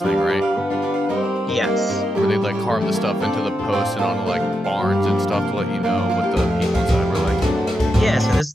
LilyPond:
<<
  \new Staff \with { instrumentName = "Cavaquinho" } { \time 4/4 \key c \mixolydian \tempo 4 = 114 <d' g' b' f''>16 <g' b' f''>16 r16 <g' b' f''>8 <g' b' f''>16 <d' g' b' f''>16 <g' b' f''>16 <ees' g' c'' ees''>16 <g' c'' ees''>16 r8 <ees' g' c'' ees''>16 <g' c'' ees''>16 <ees' g' c'' ees''>16 <g' c'' ees''>16 | <g' a' cis'' g''>16 <a' cis'' g''>16 r16 <a' cis'' g''>8 <a' cis'' g''>16 <g' a' cis'' g''>16 <a' cis'' g''>16 <f' a' c'' d''>16 <a' c'' d''>16 r8 <f' a' c'' d''>16 <a' c'' d''>16 <f' a' c'' d''>16 <a' c'' d''>16 | <f' bes' c'' f''>16 <bes' c'' f''>16 r16 <bes' c'' f''>8 <bes' c'' f''>16 <f' bes' c'' f''>16 <bes' c'' f''>16 <f' bes' c'' f''>16 <bes' c'' f''>16 r8 <f' bes' c'' f''>16 <bes' c'' f''>16 <f' bes' c'' f''>16 <bes' c'' f''>16 | <e' a' c'' f''>16 <a' c'' f''>16 r16 <a' c'' f''>8 <a' c'' f''>16 <e' a' c'' f''>16 <a' c'' f''>16 <d' c'' d'' fis''>16 <c'' d'' fis''>16 r8 <d' c'' d'' fis''>16 <c'' d'' fis''>16 <d' c'' d'' fis''>16 <c'' d'' fis''>16 | }
  \new Staff \with { instrumentName = "Nylon-string guitar" } { \time 4/4 \key c \mixolydian << { <d' f' b'>16 r16 <d' f' b'>8 r16 <d' f' b'>8. <c' ees' bes'>8. <c' ees' bes'>8. <c' ees' bes'>8 | <g cis' e'>16 r16 <g cis' e'>8. <g cis' e'>8. <c' f' a'>8. <c' f' a'>8. <c' f' a'>16 r16 | <f bes d'>16 <f d'>8. <f bes d'>16 r16 <f bes d'>8 <f bes d'>16 r16 <f bes d'>8. <f bes d'>8 <a e' g'>16~ | <a e' g'>16 r16 <a e' g'>8. <a e' g'>8. <c' d' a'>8 r16 <c' d' a'>8. <c' d' a'>16 r16 | } \\ { g4 d4 g4 g4 | a,4 e4 d4 a,4 | c4 g,4 c4 g,4 | f4 c4 fis4 fis4 | } >> }
  \new Staff \with { instrumentName = "Tenor saxophone" } { \time 4/4 \key c \mixolydian g4 b4 c'4 bes4 | g4 a8 bes8 c'4 c'8 bes8 | a4 g4 bes4 bes4 | a4 g4 a4 c'4 | }
  \new Staff \with { instrumentName = "Nylon-string guitar" } { \clef bass \time 4/4 \key c \mixolydian r1 | r1 | r1 | f,4 f,8 e,8 fis,4 a,8. fis,16 | }
  \new DrumStaff \with { instrumentName = "Drums" } \drummode { \time 4/4 r4 r4 r4 r4 | r4 r4 r4 r4 | r4 r4 r4 r4 | <bd cymr ss>8 <cymr ss>16 <bd cymr>16 <bd cymr ss>8 <cymr ss>16 <bd cymr>16 <bd cymr ss>8 <cymr ss>16 <bd cymr>16 <bd cymr ss>8 cymr16 <bd cymr ss>16 | }
>>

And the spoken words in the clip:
thing, right? Yes. Where they like carve the stuff into the posts and onto like barns and stuff to let you know what the people inside were like. Yeah, so this